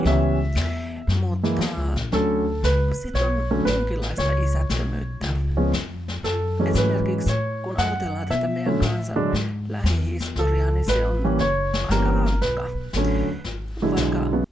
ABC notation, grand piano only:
X:1
M:4/4
L:1/8
Q:"Swing" 1/4=116
K:F#m
V:1 name="Grand piano"
e4 z4 | A2 B2 c2 B2 | c4 z4 | A2 B2 c2 f2 |
e4 z4 | A2 B2 c2 ^A2 | B4 z4 |]
V:2 name="Grand piano" clef=bass
[E,=G,B,C] z4 [E,^G,^A,E] z2 | [D,F,A,C] z4 [D,F,A,C] z2 | z4 z [^E,G,B,C] z2 | z [E,F,G,C]3 z4 |
z [D,F,A,C] z [D,F,G,D] z4 | z3 [E,=G,_B,C] z2 [E,G,^A,C] z | z2 [D,F,A,C] z2 [D,F,G,E]2 [C,F,G,B,] |]